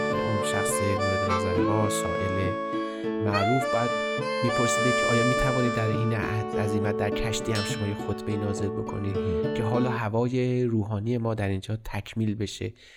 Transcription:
0.00 0.33 D2 medium
0.00 0.67 D3 medium
0.00 0.38 A3 medium
0.00 0.95 F#4 medium
0.00 0.15 D5 medium
0.10 0.66 D4 medium
0.10 0.44 C5 medium
0.39 1.24 A3 medium
0.43 0.70 D5 medium
0.68 1.21 D3 medium
0.68 1.52 D4 medium
0.68 0.97 C5 medium
0.96 1.52 F#4 medium
0.96 1.25 D5 medium
1.25 1.52 A3 medium
1.25 1.37 G4 medium
1.25 1.36 A4 medium
1.25 1.55 C5 medium
1.55 2.08 A2 medium
1.55 2.42 E3 medium
1.55 2.14 A3 medium
1.55 1.82 C#4 medium
1.55 2.71 E4 medium
1.55 2.99 C#5 medium
1.83 2.43 C#4 medium
2.15 3.02 A3 medium
2.43 2.96 E3 medium
2.43 3.28 C#4 medium
2.73 3.31 E4 medium
3.04 3.28 A3 medium
3.31 3.83 D2 medium
3.31 3.64 F5 medium
3.61 4.18 D4 medium
3.61 4.18 D5 medium
3.89 4.76 A3 medium
4.18 4.70 D3 medium
4.18 5.36 D4 medium
4.18 4.51 C5 medium
4.48 6.22 F#4 medium
4.48 6.19 D5 loud
4.77 5.64 A3 medium
5.06 5.58 D2 medium
5.37 5.92 D4 medium
5.64 6.52 A3 medium
5.92 6.45 D3 medium
5.92 7.11 D4 medium
6.22 7.43 F#4 medium
6.53 7.39 A3 medium
6.82 7.33 D2 medium
7.12 7.70 D4 medium
7.40 7.55 G3 medium
7.55 8.27 A3 soft
7.69 8.21 D3 medium
7.69 8.86 D4 medium
7.99 9.74 F#4 medium
8.30 9.14 A3 medium
8.57 9.08 D2 medium
8.87 9.43 D4 medium
9.14 9.98 A3 medium
9.43 9.95 D3 medium
9.43 9.98 D4 medium
9.74 9.98 F#4 medium

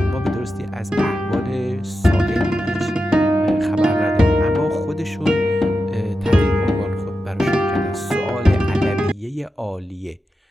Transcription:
0.00 4.18 G2 medium
0.00 0.98 G4 medium
0.26 darbuka tek medium
0.26 frame drum medium
0.92 1.05 G#4 medium
0.97 2.25 G4 medium
0.97 darbuka tek medium
0.97 frame drum medium
1.33 darbuka tek medium
1.33 frame drum medium
1.69 darbuka ka soft
2.04 2.13 F4 medium
2.04 darbuka dum medium
2.04 frame drum medium
2.13 2.19 F4 medium
2.20 2.28 F4 medium
2.28 2.35 F4 soft
2.36 2.44 F4 medium
2.41 2.51 F4 soft
2.41 darbuka tek medium
2.41 frame drum medium
2.52 2.58 F4 medium
2.59 2.67 F4 soft
2.67 2.75 F4 medium
2.75 2.80 F4 soft
2.81 2.88 F4 medium
2.88 2.95 F4 soft
2.96 3.84 F4 medium
3.12 3.77 D#4 medium
3.12 darbuka tek medium
3.12 frame drum medium
3.48 darbuka tek medium
3.48 frame drum medium
3.77 5.22 D#4 medium
3.84 5.18 F4 medium
3.84 darbuka ka soft
4.19 8.45 G2 medium
4.19 5.26 A#4 medium
4.19 frame drum medium
4.19 darbuka dum medium
4.55 darbuka tek medium
4.55 frame drum medium
5.26 6.25 A#4 medium
5.26 darbuka tek medium
5.26 frame drum medium
5.62 darbuka tek medium
5.62 frame drum medium
5.98 darbuka ka soft
6.26 7.39 A#4 medium
6.32 7.46 G#4 medium
6.32 darbuka dum medium
6.32 frame drum medium
6.68 darbuka tek medium
6.68 frame drum medium
7.40 7.53 G4 medium
7.40 darbuka tek medium
7.40 frame drum medium
7.47 8.82 F4 medium
7.53 8.17 G4 medium
7.75 darbuka tek soft
7.75 frame drum medium
7.94 darbuka ka medium
8.10 8.51 G#4 medium
8.10 darbuka tek medium
8.29 darbuka ka medium
8.45 9.12 G2 medium
8.45 8.53 G4 medium
8.45 frame drum medium
8.45 darbuka dum medium
8.53 8.60 G4 medium
8.60 8.68 G4 medium
8.68 8.75 G4 medium
8.75 8.81 G4 medium
8.82 9.04 G4 medium
8.82 darbuka tek medium
8.82 frame drum medium
8.98 9.08 G#4 medium
9.09 9.12 G#4 medium

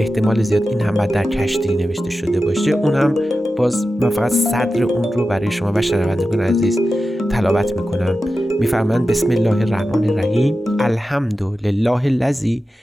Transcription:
0.00 0.39 C5 medium
0.24 0.53 G#3 medium
0.52 0.82 G#4 medium
0.66 0.95 C5 medium
0.81 1.11 F3 medium
0.96 1.40 C5 medium
1.10 1.38 G4 medium
1.25 1.54 C4 medium
1.40 1.84 G4 medium
1.54 1.67 G#4 medium
1.68 2.12 G#4 medium
1.98 2.27 F3 medium
2.27 2.56 F4 medium
2.42 2.71 G#4 medium
2.57 2.85 G#3 medium
2.72 3.15 D#5 medium
2.87 3.15 A#4 medium
3.01 3.30 D#4 medium
3.16 3.59 A#4 medium
3.31 3.44 C5 medium
3.45 3.88 C5 medium
3.73 4.02 G#3 medium
4.02 4.31 G#4 medium
4.16 4.45 C5 medium
4.31 4.60 A#3 medium
4.46 4.89 F5 medium
4.60 4.88 C5 medium
4.75 5.03 F4 medium
4.89 5.32 C5 medium
5.04 5.18 D5 medium
5.18 5.61 G#4 medium
5.47 5.75 F3 medium
5.76 6.04 F4 medium
5.89 6.19 G#4 medium
6.04 6.33 D#3 medium
6.19 6.62 A#4 medium
6.33 6.62 F4 medium
6.48 6.77 A#3 medium
6.63 7.06 F4 medium
6.77 6.91 G4 medium
6.92 7.35 C5 medium
7.20 7.49 G#3 medium
7.50 7.78 G#4 medium
7.63 7.92 C5 medium
7.78 8.07 F3 medium
7.93 8.36 C5 medium
8.07 8.50 A#4 medium
8.22 8.51 C4 medium
8.37 8.79 G4 medium
8.50 8.79 G#4 medium
8.65 9.08 F4 medium
8.94 9.22 F3 medium
9.09 9.51 G#4 medium
9.22 9.51 F4 medium
9.36 9.65 C5 medium
9.51 9.80 G#3 medium
9.79 10.23 D5 medium
9.94 10.23 D#4 medium
10.08 10.52 A#4 medium
10.23 10.52 C5 medium
10.36 10.80 G#4 medium
10.66 10.90 G#3 medium
10.80 10.90 C5 medium

